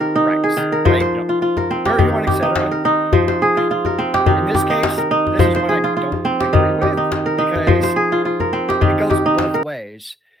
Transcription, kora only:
Already playing: D#3 C4 F4 G4
0.00 A#4
0.16 D#4
0.44 G#4
0.57 D#3
0.72 A#4
0.85 F3 C5
1.01 C5
1.29 F4
1.42 F4
1.57 A#4
1.71 C4
1.86 G4
1.99 D#3 D#4
2.27 G4
2.43 D#4
2.71 A#4
2.85 D#4
3.13 F3 C5
3.28 C5
3.42 G#4
3.57 F4
3.71 F4
3.86 A#4
3.99 C4
4.14 G4
4.26 D#3 D#4
4.55 G4
4.70 D#4
4.98 A#4
5.11 D#4
5.39 F3 C5
5.56 C5
5.69 G#4
5.84 F4
5.97 F4
6.25 C4
6.40 G4
6.53 D#3 D#4
6.81 G4
6.97 D#4
7.26 A#4
7.38 D#4
7.67 F3 C5
7.83 C5
7.96 G#4
8.12 F4
8.25 F4
8.40 A#4
8.53 C4
8.69 G4
8.81 D#3 D#4
9.10 G4
9.26 D#4
9.54 A#4

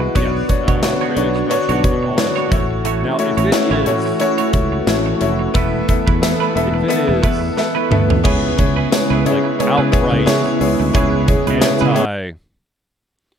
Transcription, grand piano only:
Already playing: G#3 E4 F#4 B4
0.15 B3 D4 F#4 C#5
0.49 B3 D4 F#4 C#5
0.83 B3 D4 F#4 C#5
1.16 B3 D4 F#4 C#5
1.50 B3 D4 F#4 C#5
1.84 B3 D4 F#4 C#5
2.17 B3 D4 F#4 C#5
2.51 A3 E4 F#4 C#5
3.19 A3 E4 F#4 C#5
3.52 A3 E4 F#4 C#5
3.86 A3 E4 F#4 C#5
4.20 A3 E4 F#4 C#5
4.53 A3 E4 F#4 C#5
4.87 A3 E4 F#4 C#5
5.20 A3 E4 F#4 C#5
5.54 B3 E4 A4 E5
5.88 B3 E4 A4 E5
6.22 B3 E4 A4 E5
6.55 B3 E4 A4 E5
6.88 B3 E4 A4 E5
7.22 B3 E4 A4 E5
7.57 B3 E4 A4 E5
7.91 B3 E4 A4 E5
8.24 B3 E4 G#4 C#5
8.58 B3 E4 G#4 C#5
8.91 B3 E4 G#4 C#5
9.26 B3 E4 G#4 C#5
9.59 B3 E4 G#4 C#5
9.92 B3 E4 G#4 C#5
10.26 B3 E4 G#4 C#5
10.60 B3 E4 G#4 C#5
10.94 B3 E4 G#4 C#5
11.27 B3 E4 G#4 C#5
11.61 B3 E4 G#4 C#5
11.94 B3 E4 G#4 C#5

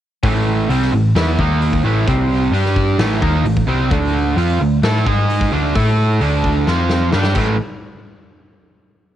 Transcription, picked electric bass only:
0.24 A1
0.69 C2
0.92 A1
1.15 E2
1.39 D#2
1.84 A1
2.07 C2
2.52 G2
2.98 A1
3.22 D#2
3.43 A1
3.67 C2
3.91 D2
4.36 F2
4.61 D2
4.82 A2
5.07 G#2
5.52 D2
5.75 A2
6.20 D2
6.67 F2
7.14 G2
7.36 A1

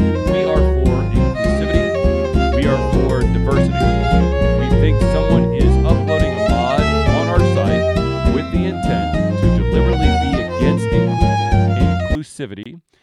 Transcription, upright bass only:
Already playing: F2
0.26 D#2
0.55 C#2
0.85 G#1
1.14 C2
1.32 muted upright bass stroke
1.45 C#2
1.74 F2
2.04 D#2
2.34 C#2
2.64 C2
2.92 A#1
3.22 A1
3.52 C2
3.83 A#1
4.12 C#2
4.41 A#1
4.71 G#1
5.01 G1
5.30 A#1
5.59 C2
5.89 G2
6.19 F2
6.48 D#2
6.78 D2
7.07 A2
7.37 G2
7.67 F2
7.96 C2
8.25 E2
8.53 F2
8.84 D#2
9.13 G2
9.43 A#1
9.73 C2
10.03 D#2
10.33 F2
10.62 A2
10.92 A#2
11.21 G#2
11.52 G2
11.81 F2
12.10 D#2

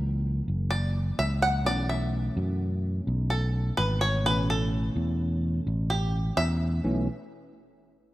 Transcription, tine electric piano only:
Already playing: C#3 E3 F#3 A#3
1.65 B2 E3 A3 C#4
4.25 B2 E3 A3 C#4
6.84 B2 E3 A3 C#4

